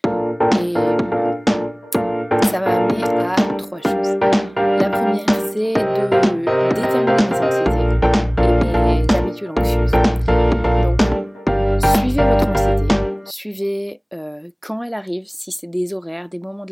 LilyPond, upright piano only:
\new Staff \with { instrumentName = "Upright piano" } { \time 4/4 \key bes \major \tempo 4 = 126 <bes, d' a' bes' f''>8 r16 <bes, d' a' bes' g''>16 r8 <bes, d' a' bes' f''>8. <bes, d' a' bes' f''>16 r8 <bes, d' a' bes' d''>16 r8. | <bes, d' a' bes' f''>8 r16 <bes, d' a' bes' g''>16 r8 <bes, d' a' bes' f''>8. <bes, d' a' bes' f''>16 r8 <g d' a' bes' d''>16 r8. | <g d' g' bes' f''>8 r16 <g d' g' bes' g''>16 r8 <g d' g' bes' f''>8. <g d' g' bes' f''>16 r8 <g d' g' bes' d''>16 r8. | <c c' g' bes' ees''>8 r16 <c c' g' bes' f''>16 r8 <c c' g' bes' ees''>8. <c c' g' bes' ees''>16 r16 <c c' g' bes' f''>16 r16 <c c' g' bes' f''>16 <c' g' bes' ees''>8 |
<bes, d' a' bes' f''>8 r16 <bes, d' a' bes' g''>16 r8 <bes, d' a' bes' f''>8. <bes, d' a' bes' f''>16 r8 <bes, d' a' bes' d''>16 r8. | <bes, d' a' bes' f''>8 r16 <bes, d' a' bes' g''>16 r8 <bes, d' a' bes' f''>8. <bes, d' a' bes' f''>16 r8 <g d' a' bes' d''>16 r8. | <g d' g' bes' f''>8 r16 <g d' g' bes' g''>16 r8 <g d' g' bes' f''>8. <g d' g' bes' f''>16 r8 <g d' g' bes' d''>16 r8. | }